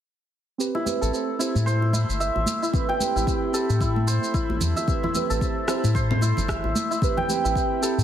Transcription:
0.58 C4 G4 B4, shaker
0.75 E4, high bongo
0.85 C4 G4 B4, high conga, shaker
1.01 A1 A4, shaker
1.12 C4 G4 C5, shaker
1.39 C4 E4 G4 C5, shaker
1.55 A2, high conga, shaker
1.66 C5, shaker
1.82 high bongo
1.93 E4, high bongo, high conga, shaker
2.09 G1, shaker
2.20 E5, shaker
2.36 A1, high bongo
2.46 high conga, shaker
2.62 E4, shaker
2.73 C4 G4 B4, kick, shaker
2.89 G5, high bongo
2.99 C4 G4 B4, high conga, shaker
3.16 A1 E4, shaker
3.26 C4 G4 B4, kick, shaker
3.52 C4 G4 A4, shaker
3.56 B5
3.70 A2, shaker
3.81 E4, kick, shaker
3.96 high conga
4.07 C5, shaker
4.24 shaker
4.34 E4, kick, shaker
4.50 A1, high bongo, high conga
4.61 E2, low conga, shaker
4.76 E5, high bongo, shaker
4.87 C4 G4 B4, kick, shaker
5.03 E4, high bongo, low conga
5.14 C4 G4 B4, high conga, shaker
5.30 A1 A4, shaker
5.41 C4 G4 C5, kick, shaker
5.68 C4 E4 G4 C5, cross-stick, shaker
5.84 A2, high conga, shaker
5.95 C5, kick, shaker
6.11 low conga
6.21 E4, high bongo, high conga, shaker
6.37 G1, low conga, shaker
6.48 E5, kick, cross-stick, shaker
6.64 A1, high bongo
6.75 high conga, shaker
6.91 E4, shaker
7.02 C4 G4 B4, kick, shaker
7.17 G5, high bongo, low conga
7.28 C4 G4 B4, high conga, shaker
7.44 A1 E4, shaker
7.55 C4 G4 B4, kick, shaker
7.81 C4 G4 A4 B5, shaker
7.98 A2, shaker

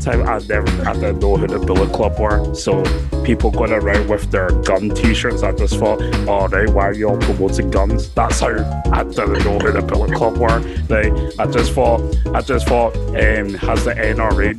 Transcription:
0.12 D#2 C#4 F4 F#4 A#4, kick, closed hi-hat, tambourine
0.26 closed hi-hat
0.39 closed hi-hat, tambourine
0.53 C#2 C#4 F4 F#4 A#4, closed hi-hat
0.67 F2, kick, snare, clap, closed hi-hat, tambourine
0.80 closed hi-hat
0.94 D#2 C#4 F4 F#4 A#4, closed hi-hat, tambourine
1.07 closed hi-hat
1.21 muted fretless electric bass stroke, kick, closed hi-hat, tambourine
1.35 D#3 C#4 F4 F#4 A#4, closed hi-hat
1.48 C#4 F4 F#4 A#4, closed hi-hat, tambourine
1.62 D#2, closed hi-hat
1.76 D#3, kick, snare, clap, closed hi-hat, tambourine
1.89 C#5 F5, closed hi-hat
2.03 D#2 C5 D#5, closed hi-hat
2.17 C2 D#5 F#5, closed hi-hat
2.30 C#2 D#4 E4 G#4 B4, kick, closed hi-hat, tambourine
2.44 closed hi-hat
2.58 closed hi-hat, tambourine
2.71 C#3 D#4 E4 G#4 B4, closed hi-hat
2.85 C#2, kick, snare, clap, closed hi-hat, tambourine
2.99 closed hi-hat
3.12 C#2 D#4 E4 G#4 C#5, closed hi-hat, tambourine
3.26 closed hi-hat
3.40 kick, closed hi-hat, tambourine
3.53 B1 D#4 E4 G#4 B4, closed hi-hat
3.67 D#4 E4 G#4 B4, closed hi-hat, tambourine
3.81 C#2, closed hi-hat
3.94 kick, snare, clap, closed hi-hat, tambourine
4.08 closed hi-hat
4.22 G1, closed hi-hat, tambourine
4.35 closed hi-hat
4.49 G#1 D#4 F#4 A#4 B4, kick, closed hi-hat
4.63 closed hi-hat
4.76 closed hi-hat, tambourine
4.89 F#1 D#4 F#4 A#4 B4, closed hi-hat
5.03 A#1, kick, snare, clap, closed hi-hat, tambourine
5.17 closed hi-hat
5.30 G#1 D#4 F#4 A#4 B4, closed hi-hat, tambourine
5.44 closed hi-hat
5.58 muted fretless electric bass stroke, kick, closed hi-hat, tambourine
5.71 G#2 D#4 F#4 A#4 B4, closed hi-hat
5.85 D#4 F#4 A#4 B4, closed hi-hat, tambourine
5.99 A#1, closed hi-hat
6.13 G#2, kick, snare, clap, closed hi-hat, tambourine
6.26 closed hi-hat
6.40 A#1, closed hi-hat, tambourine
6.54 A1, closed hi-hat
6.67 A#1 C#4 F4 G#4 C5, kick, closed hi-hat
6.81 closed hi-hat
6.94 closed hi-hat, tambourine
7.07 A#2 C#4 F4 G#4 C5, closed hi-hat
7.21 A#1, kick, snare, clap, closed hi-hat, tambourine
7.35 closed hi-hat
7.48 A#1 C#4 F4 G#4 C5, closed hi-hat, tambourine
7.62 closed hi-hat
7.76 kick, closed hi-hat, tambourine
7.89 G#1 C#4 F4 G#4 C5, closed hi-hat
8.03 closed hi-hat, tambourine
8.17 A#1 A#4 C#5, closed hi-hat
8.30 kick, snare, clap, closed hi-hat, tambourine
8.44 C5 D#5, closed hi-hat
8.58 D2 C#5 F5, closed hi-hat, tambourine
8.71 F5 G#5, closed hi-hat
8.85 D#2 C#4 F4 F#4 A#4, kick, closed hi-hat
8.99 closed hi-hat
9.12 closed hi-hat, tambourine
9.26 C#2 C#4 F4 F#4 A#4, closed hi-hat
9.40 F2, kick, snare, clap, closed hi-hat, tambourine
9.53 closed hi-hat
9.67 D#2 C#4 F4 F#4 C#5, closed hi-hat, tambourine
9.80 closed hi-hat
9.94 muted fretless electric bass stroke, kick, closed hi-hat, tambourine
10.08 D#3 C#4 F4 F#4 A#4, closed hi-hat
10.21 C#4 F4 F#4 A#4, closed hi-hat, tambourine
10.35 D#2, closed hi-hat
10.49 D#3, kick, snare, clap, closed hi-hat, tambourine
10.62 closed hi-hat
10.76 D#2, closed hi-hat, tambourine
10.89 C2, closed hi-hat
11.03 C#2 D#4 E4 G#4 B4, kick, closed hi-hat
11.17 closed hi-hat
11.30 closed hi-hat, tambourine
11.44 C#3 D#4 E4 G#4 B4, closed hi-hat
11.58 C#2, kick, snare, clap, closed hi-hat, tambourine
11.71 closed hi-hat
11.85 C#2 D#4 E4 G#4 B4, closed hi-hat, tambourine
11.98 closed hi-hat
12.12 kick, closed hi-hat, tambourine
12.25 B1 D#4 E4 G#4 B4, closed hi-hat
12.39 closed hi-hat, tambourine
12.53 C#2 C#5 E5, closed hi-hat
12.67 kick, snare, clap, closed hi-hat, tambourine
12.81 A#4 C#5, closed hi-hat
12.94 G1 G#4 B4, closed hi-hat, tambourine
13.08 E4 G#4, closed hi-hat
13.21 G#1 D#4 F#4 A#4 B4, kick, closed hi-hat, tambourine
13.36 closed hi-hat
13.49 closed hi-hat, tambourine
13.62 F#1 D#4 F#4 A#4 B4, closed hi-hat
13.76 A#1, kick, snare, clap, closed hi-hat, tambourine
13.90 closed hi-hat
14.03 G#1 D#4 F#4 A#4 B4, closed hi-hat, tambourine
14.16 closed hi-hat
14.30 F1 C#4 D#4 A4 C5, kick, snare, closed hi-hat, tambourine
14.44 F2 C#4 D#4 A4 C5, closed hi-hat

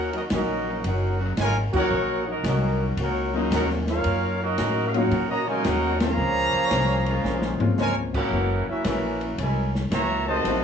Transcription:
Already playing: D#2 D#3 A#3 C#4 D#4 F#4 A#4 C#5 F#5
0.13 F#3 A#3 C#4 D#4 F#4 A#4 D#5, ride
0.30 A#1 D#3 F#3 A#3 C#4 D#4 F#4 A#4 D#5, snare, hi-hat pedal, ride
0.67 C#3 F#3 A#3 D#4
0.83 F#1 D#3 A#3 C#4 D#4 F#4 A#4 C#5 F#5, ride
0.88 F#4
1.19 C#3 F#3 A#3 F#4
1.37 G#1 D#3 G#3 A#3 C#4 F#4 A#4 C#5 G#5, snare, hi-hat pedal, ride
1.41 F4
1.72 F#3 A#3 C#4 D#4 F4 F#4 C#5 F#5, muted upright bass stroke, kick, crash
1.77 D#4 A#4
1.91 A#1 D#3 A#3 C#4 F#4
2.27 F#3 A#3 C#4 D#4 F#4 A#4 D#5
2.44 C2 D#3 F#3 A#3 C#4 D#4 F#4 A#4 D#5, snare, hi-hat pedal, ride
2.97 C#2 D#3 A#3 C#4 F#4, ride
3.01 D#4 A#4 C#5 F#5
3.33 C#3 F#3 A#3 C#4 D#4 F4
3.51 D#2 D#3 A#3 C#4 D#4 F#4 A#4 C#5 F#5, snare, hi-hat pedal, ride
3.70 snare
3.87 A#3 C#4 D#4 F4 A#4 C#5 F5, snare, ride
4.04 F#2 D#3 A#3 C#4 F#4, ride
4.42 F#3 A#3 C#4 D#4 F#4 A#4 D#5
4.58 A2 C#3 D#3 F#3 A#3 C#4 D#4 F#4 A#4, snare, hi-hat pedal, ride
4.87 F5
4.94 F#3 A#3 C#4 D#4 F4 F#4 A#4 C#5 F#5, ride
5.11 A#2 D#3 A#3 C#4 F#4, ride
5.29 C#3 F#3 A#3 F#4 C#5 D#5 A#5
5.48 C#3 F#3 G#3 A#3 D#4 F4 A#4 C#5 G#5
5.64 D#2 D#3 A#3 C#4 D#4 F#4 A#4 C#5 F#5, snare, hi-hat pedal, ride
6.00 F3 G#3 A#3 C4 C#4 F4 G#4 C#5 F5 A#5, snare, ride
6.17 C#2 A#2 F3 G#3 C#4
6.54 muted upright bass stroke
6.71 C2 A#2 F3 G#3 C#4, snare, hi-hat pedal, ride
7.06 C#3 G#3 A#3 F4, ride
7.24 A#1 A#2 F3 G#3 C#4, snare
7.42 snare
7.60 G#3 A#3 C4 C#4 F4, muted upright bass stroke, floor tom
7.78 C#2 A#2 C#3 F3 G#3 C#4 F4 A#4 C#5 G#5, snare, hi-hat pedal
8.14 C#3 F#3 A#3 C#4 E4 F#4 A#4 C#5 F#5, kick, crash
8.31 F#1 F#2 E3 G#3 A#3 C#4 E4 F#4
8.67 A#3 C#4 E4 F#4 A#4 E5, muted upright bass stroke
8.84 A#1 F#2 C#3 E3 F#3 A#3 C#4 E4 F#4 A#4 E5, snare, hi-hat pedal, ride
9.21 ride
9.37 C2 F#2 E3 G#3 A#3 C#4, ride
9.42 E4 A#4 C#5 G#5
9.75 snare
9.90 C#2 F#2 C#3 E3 A#3 C#4 F#4 C#5 E5 A#5, snare, hi-hat pedal, ride
10.26 C3 D#3 A3 F#4 C5 D#5 A5
10.44 A1 F3 F#3 A3 C4 D#4 F4 F#4, ride

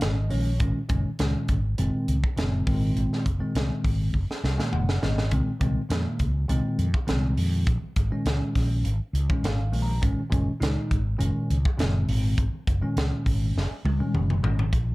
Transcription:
Already playing: A#2 D#3 G#3 C#4
0.01 G#1 D#5, snare, closed hi-hat
0.30 A#1 A#2 D#3 G#3 C#4 C#5, open hi-hat
0.60 G#1 A#2 D#3 G#3 C#4, kick, closed hi-hat
0.77 muted fretless electric bass stroke
0.89 F#1 A#2 D#3 G#3 C#4, kick, closed hi-hat
1.19 C#2 A#2 D#3 G#3 C#4, snare, closed hi-hat
1.48 G#1, kick, closed hi-hat
1.78 F#1 A#2 D#3 G#3 C4, closed hi-hat
1.94 muted fretless electric bass stroke
2.08 C#2, closed hi-hat
2.24 kick
2.37 F#1 A#2 D#3 G#3 C4, snare, closed hi-hat
2.66 G#1 A#2 D#3 G#3 C4, kick, open hi-hat
2.96 G#1, closed hi-hat
3.13 snare
3.26 F#1, kick, closed hi-hat
3.39 A#2 D#3 G#3 C4
3.55 C2, snare, closed hi-hat
3.84 G#1, kick, open hi-hat
4.14 F#1, kick
4.30 muted fretless electric bass stroke, snare
4.44 C2, snare
4.57 A#2 D#3 G#3 A#3, snare
4.72 F#1 F#5, mid tom
4.89 snare
5.02 G#1 A#2 D#3 G#3 C4 D#5, snare
5.18 snare
5.31 C#2 A#2 D#3 G#3 C4, kick, closed hi-hat
5.46 muted fretless electric bass stroke
5.60 C2 A#2 D#3 G#3 C4, kick, closed hi-hat
5.89 F2 A#2 D#3 G#3 A#3, snare, closed hi-hat
6.19 C#2, kick, closed hi-hat
6.49 C2 A#2 D#3 G#3 C4, closed hi-hat
6.65 muted fretless electric bass stroke
6.78 F2, closed hi-hat
6.94 muted fretless electric bass stroke, kick
7.07 C2 A#2 D#3 G#3 C4, snare, closed hi-hat
7.37 F2, open hi-hat
7.67 A#1, kick, closed hi-hat
7.96 G#1, kick, closed hi-hat
8.11 A#2 D#3 G#3 C#4
8.26 C#2, snare, closed hi-hat
8.55 A#1, kick, snare, open hi-hat
8.84 G#1, closed hi-hat
9.01 muted fretless electric bass stroke
9.13 C#2, closed hi-hat
9.29 A#2 D#3 G#3 C#4, kick
9.43 G#1 F5, snare, closed hi-hat
9.72 A#1 A#2 D#3 G#3 A#3, open hi-hat
9.82 A#5
10.01 G#1 A#2 D#3 G#3 C#4, kick, closed hi-hat
10.30 F#1 A#2 D#3 G#3 C#4, kick, closed hi-hat
10.60 C#2 A#2 D#3 G#3 D#4, snare, closed hi-hat
10.91 G#1, kick, closed hi-hat
11.18 F#1 A#2 D#3 G#3 C#4, closed hi-hat
11.36 muted fretless electric bass stroke
11.50 C#2, closed hi-hat
11.65 muted fretless electric bass stroke, kick
11.78 F#1 A#2 D#3 G#3 C4, snare, closed hi-hat
12.09 G#1, open hi-hat
12.38 G#1, kick, closed hi-hat
12.67 F#1, kick, closed hi-hat
12.82 A#2 D#3 G#3 C#4
12.96 C#2, snare, closed hi-hat
13.26 G#1, kick, open hi-hat
13.56 F#1, snare
13.71 muted fretless electric bass stroke
13.85 C#2, high tom
13.99 A#2 D#3 G#3 C#4, muted fretless electric bass stroke
14.14 F#1, mid tom
14.30 mid tom
14.43 G#1 A#2 D#3 G#3 C#4, floor tom
14.59 floor tom
14.73 A#1, kick, closed hi-hat

